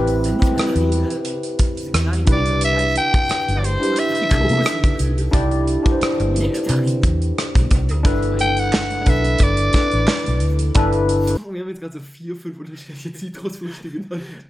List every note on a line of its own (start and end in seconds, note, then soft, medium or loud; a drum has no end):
0.00 0.32 A1 medium
0.00 0.40 C4 loud
0.00 0.40 E4 medium
0.00 0.42 G4 medium
0.00 0.42 B4 loud
0.07 closed hi-hat soft
0.24 closed hi-hat medium
0.40 1.63 C4 medium
0.40 1.63 E4 medium
0.40 1.64 G4 medium
0.40 1.64 B4 medium
0.40 kick medium
0.40 closed hi-hat soft
0.58 muted fingered electric bass stroke soft
0.58 cross-stick medium
0.58 closed hi-hat medium
0.75 1.03 E2 medium
0.75 closed hi-hat soft
0.92 closed hi-hat medium
1.10 closed hi-hat soft
1.25 closed hi-hat medium
1.43 closed hi-hat soft
1.59 kick medium
1.59 closed hi-hat medium
1.77 closed hi-hat soft
1.94 2.29 E2 medium
1.94 cross-stick medium
1.94 closed hi-hat medium
2.13 closed hi-hat soft
2.25 2.97 C2 medium
2.25 3.51 D4 medium
2.25 3.51 E4 medium
2.25 3.52 G4 medium
2.25 3.52 B4 medium
2.25 kick medium
2.25 closed hi-hat medium
2.32 2.62 D5 medium
2.46 closed hi-hat soft
2.61 2.95 E5 loud
2.61 closed hi-hat medium
2.79 closed hi-hat soft
2.95 3.60 G5 loud
2.95 closed hi-hat medium
3.14 kick medium
3.14 closed hi-hat soft
3.29 muted fingered electric bass stroke soft
3.29 cross-stick medium
3.29 closed hi-hat medium
3.48 3.76 G1 medium
3.48 closed hi-hat soft
3.59 3.67 D5 medium
3.64 4.01 C5 medium
3.64 closed hi-hat medium
3.80 4.26 D4 medium
3.80 4.27 E4 medium
3.80 4.27 G4 medium
3.80 4.28 B4 medium
3.80 closed hi-hat medium
3.96 5.01 E5 medium
3.96 closed hi-hat medium
4.15 closed hi-hat soft
4.30 4.46 C2 medium
4.30 5.24 D4 medium
4.30 4.38 D#4 soft
4.30 5.25 G4 medium
4.30 5.25 A4 medium
4.30 kick medium
4.30 cross-stick soft
4.30 closed hi-hat medium
4.37 5.28 E4 medium
4.49 4.63 C3 medium
4.49 closed hi-hat soft
4.66 cross-stick medium
4.66 closed hi-hat medium
4.84 kick medium
4.84 closed hi-hat soft
4.99 5.27 C2 medium
4.99 closed hi-hat medium
5.18 closed hi-hat soft
5.31 5.76 C2 medium
5.31 5.80 D4 medium
5.31 5.80 E4 medium
5.31 5.81 G4 loud
5.31 5.81 D5 loud
5.31 kick medium
5.31 closed hi-hat medium
5.51 closed hi-hat soft
5.67 closed hi-hat medium
5.83 7.06 D4 medium
5.83 7.07 E4 medium
5.83 7.07 G4 medium
5.83 5.92 B4 medium
5.83 kick medium
5.83 closed hi-hat soft
5.92 7.11 C5 medium
6.01 muted fingered electric bass stroke soft
6.01 cross-stick medium
6.01 closed hi-hat medium
6.20 6.47 G1 medium
6.20 closed hi-hat soft
6.36 closed hi-hat medium
6.55 closed hi-hat medium
6.69 6.97 C3 medium
6.69 closed hi-hat medium
6.87 closed hi-hat soft
7.03 7.31 E2 medium
7.03 kick medium
7.03 closed hi-hat medium
7.22 closed hi-hat soft
7.38 cross-stick medium
7.38 closed hi-hat medium
7.55 7.68 B1 medium
7.55 kick medium
7.55 closed hi-hat soft
7.71 7.91 C2 medium
7.71 kick medium
7.71 closed hi-hat medium
7.89 8.03 D2 medium
7.89 closed hi-hat soft
8.03 9.03 G1 medium
8.03 8.97 D4 loud
8.03 8.98 E4 medium
8.03 8.98 A4 loud
8.03 8.99 B4 loud
8.03 kick loud
8.03 closed hi-hat medium
8.23 closed hi-hat soft
8.39 8.61 G5 loud
8.39 closed hi-hat medium
8.57 9.11 F#5 medium
8.57 closed hi-hat soft
8.73 snare medium
8.73 clap medium
8.90 closed hi-hat soft
9.04 9.34 B1 loud
9.04 9.68 D4 medium
9.04 9.68 E4 medium
9.04 9.69 A4 medium
9.04 9.69 B4 medium
9.04 kick medium
9.04 closed hi-hat medium
9.10 9.44 E5 medium
9.24 closed hi-hat soft
9.38 9.68 G1 loud
9.38 kick medium
9.38 closed hi-hat medium
9.43 10.44 D5 medium
9.57 closed hi-hat soft
9.73 10.67 D4 medium
9.73 10.67 E4 medium
9.73 10.68 A4 medium
9.73 10.68 B4 medium
9.73 kick medium
9.73 snare soft
9.73 closed hi-hat medium
9.91 10.06 A1 medium
9.91 closed hi-hat soft
10.07 snare medium
10.07 clap medium
10.26 10.42 B1 medium
10.26 closed hi-hat soft
10.40 10.69 D2 medium
10.40 closed hi-hat medium
10.59 closed hi-hat soft
10.75 11.37 G1 medium
10.75 11.37 D4 loud
10.75 11.37 E4 loud
10.75 11.37 A4 loud
10.75 11.37 B4 loud
10.75 kick loud
10.75 closed hi-hat medium
10.93 closed hi-hat soft
11.09 closed hi-hat medium
11.27 closed hi-hat medium